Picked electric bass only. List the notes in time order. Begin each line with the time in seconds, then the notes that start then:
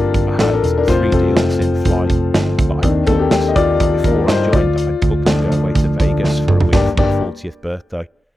Already playing: G1
0.14 G1
0.38 A1
0.63 E1
0.88 F1
1.12 F1
1.36 F1
1.60 F1
1.85 F1
2.10 F1
2.34 G1
2.58 D2
2.83 D#2
3.07 D#2
3.31 D#2
3.56 D#2
3.80 D#2
4.04 D#2
4.28 G2
4.53 D2
5.02 D2
5.25 D2
5.49 D2
5.75 D2
6.00 D2
6.23 D2
6.47 F#1
6.73 G1
6.97 G1